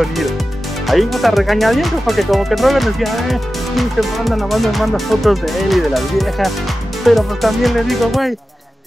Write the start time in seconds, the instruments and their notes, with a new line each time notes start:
Already playing: analog synth pad D3 G3 B3
0.04 supersaw synth G2 B3 D4 G4, synth arpeggio sound G3, closed hi-hat, high woodblock
0.16 detuned saw bass G1, supersaw synth G2 B3 D4 G4, grand piano B3 G4, synth arpeggio sound C5, open hi-hat, ride
0.28 detuned saw bass G1, synth arpeggio sound G3, closed hi-hat
0.40 analog synth pad F3, synth arpeggio sound B4, kick, closed hi-hat, ride
0.52 synth arpeggio sound D4, closed hi-hat
0.64 detuned saw bass G1, supersaw synth G2 B3 D4 G4, synth arpeggio sound D4, open hi-hat, ride
0.76 detuned saw bass G1, synth arpeggio sound A4, closed hi-hat
0.88 synth arpeggio sound D4, grand piano G4 B4, kick, clap, closed hi-hat, ride
1.00 detuned saw bass G1, synth arpeggio sound D4, closed hi-hat, high conga, low conga
1.12 supersaw synth G2 B3 D4 G4, synth arpeggio sound B4, open hi-hat, ride
1.25 supersaw synth G2 B3 D4 G4, detuned saw bass G2, synth arpeggio sound D4, closed hi-hat, high woodblock
1.37 synth arpeggio sound D4, kick, closed hi-hat, ride
1.49 synth arpeggio sound B4, closed hi-hat, high conga
1.61 detuned saw bass G1, supersaw synth G2 B3 D4 G4, synth arpeggio sound D4, open hi-hat, ride
1.73 detuned saw bass G1, synth arpeggio sound D4, closed hi-hat, low conga
1.85 synth arpeggio sound E5, kick, clap, closed hi-hat, ride
1.97 supersaw synth G2 B3 D4 G4, synth arpeggio sound D4, closed hi-hat, high woodblock
2.09 detuned saw bass G1, supersaw synth E3 B3 D4 G4, synth arpeggio sound E5, open hi-hat, ride
2.21 detuned saw bass G1, synth arpeggio sound D4, closed hi-hat
2.33 analog synth pad E3 G3 B3, synth arpeggio sound G4, grand piano G4 E5, kick, closed hi-hat, ride
2.46 synth arpeggio sound B3, closed hi-hat
2.58 detuned saw bass E1, supersaw synth E3 B3 E4 G4, synth arpeggio sound B3, open hi-hat, ride
2.70 detuned saw bass E1, synth arpeggio sound E4, closed hi-hat
2.81 synth arpeggio sound B3, kick, clap, closed hi-hat, ride
2.94 detuned saw bass E1, synth arpeggio sound B3, closed hi-hat, high conga, low conga
3.06 supersaw synth E3 B3 E4 G4, synth arpeggio sound A4, open hi-hat, ride
3.18 detuned saw bass E2, supersaw synth E3 B3 E4 G4, synth arpeggio sound B3, closed hi-hat, high woodblock
3.30 synth arpeggio sound B3, grand piano G4 B4, kick, closed hi-hat, ride
3.42 synth arpeggio sound A4, closed hi-hat
3.54 detuned saw bass E1, supersaw synth E3 B3 E4 G4, synth arpeggio sound B3, open hi-hat, ride, low conga
3.67 detuned saw bass E1, synth arpeggio sound B3, closed hi-hat
3.78 synth arpeggio sound C5, kick, clap, closed hi-hat, ride, low conga
3.91 supersaw synth E3 B3 E4 G4, synth arpeggio sound B3, closed hi-hat, high woodblock
4.03 detuned saw bass E1, supersaw synth B3 E4 G4, grand piano C4 A4, synth arpeggio sound C5, open hi-hat, ride
4.15 detuned saw bass E1, synth arpeggio sound B3, closed hi-hat
4.27 analog synth pad D3 G3 C4, synth arpeggio sound G4, kick, closed hi-hat, ride
4.39 synth arpeggio sound C4, closed hi-hat
4.51 detuned saw bass C2, supersaw synth C3 C4 D4 G4, synth arpeggio sound C4, open hi-hat, ride
4.63 detuned saw bass C2, synth arpeggio sound F4, closed hi-hat
4.75 grand piano C4 A4, synth arpeggio sound C4, kick, clap, closed hi-hat, ride
4.87 detuned saw bass C2, synth arpeggio sound C4, closed hi-hat, high conga, low conga
4.99 supersaw synth C3 C4 D4 G4, synth arpeggio sound A4, open hi-hat, ride
5.12 detuned saw bass G1, supersaw synth C3 C4 D4 G4, synth arpeggio sound C4, closed hi-hat, high woodblock
5.24 synth arpeggio sound C4, kick, closed hi-hat, ride
5.36 synth arpeggio sound C5, closed hi-hat, high conga
5.48 detuned saw bass G1, supersaw synth C3 C4 D4 G4, synth arpeggio sound C4, open hi-hat, ride
5.60 detuned saw bass C2, synth arpeggio sound C4, closed hi-hat, low conga
5.72 synth arpeggio sound D5, kick, clap, closed hi-hat, ride
5.84 supersaw synth C3 C4 D4 G4, synth arpeggio sound C4, closed hi-hat, high woodblock
5.96 detuned saw bass C2, supersaw synth C4 D4 G4, synth arpeggio sound D5, open hi-hat, ride
6.08 detuned saw bass C2, synth arpeggio sound C4, closed hi-hat
6.20 analog synth pad D3 G3 B3, synth arpeggio sound G4, grand piano G4 B4, kick, closed hi-hat, ride
6.33 synth arpeggio sound G3, closed hi-hat
6.45 detuned saw bass G1, supersaw synth G2 B3 D4 G4, synth arpeggio sound G3, open hi-hat, ride
6.57 detuned saw bass G1, synth arpeggio sound F4, closed hi-hat
6.69 synth arpeggio sound G3, kick, clap, closed hi-hat, ride
6.81 detuned saw bass G1, synth arpeggio sound G3, closed hi-hat, high conga, low conga
6.93 supersaw synth G2 B3 D4 G4, synth arpeggio sound A4, open hi-hat, ride
7.05 detuned saw bass G2, supersaw synth G2 B3 D4 G4, synth arpeggio sound G3, closed hi-hat, high woodblock
7.17 synth arpeggio sound G3, grand piano G4 B4, kick, closed hi-hat, ride
7.29 synth arpeggio sound A4, closed hi-hat
7.41 detuned saw bass G1, supersaw synth G2 B3 D4 G4, synth arpeggio sound G3, open hi-hat, ride, low conga
7.54 detuned saw bass G1, synth arpeggio sound G3, closed hi-hat
7.65 synth arpeggio sound C5, kick, clap, closed hi-hat, ride, low conga
7.78 supersaw synth G2 B3 D4 G4, synth arpeggio sound G3, closed hi-hat, high woodblock
7.90 detuned saw bass G1, supersaw synth G2 B3 D4 G4, grand piano B3 G4, synth arpeggio sound C5, open hi-hat, ride
8.02 detuned saw bass G1, synth arpeggio sound G3, closed hi-hat
8.14 synth arpeggio sound B4, kick, closed hi-hat, ride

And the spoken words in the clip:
unir. Ahí pues a regañadientes, porque como que Robert decía, eh, pinche panda, nomás nos manda fotos de él y de las viejas. Pero pues también le digo, güey,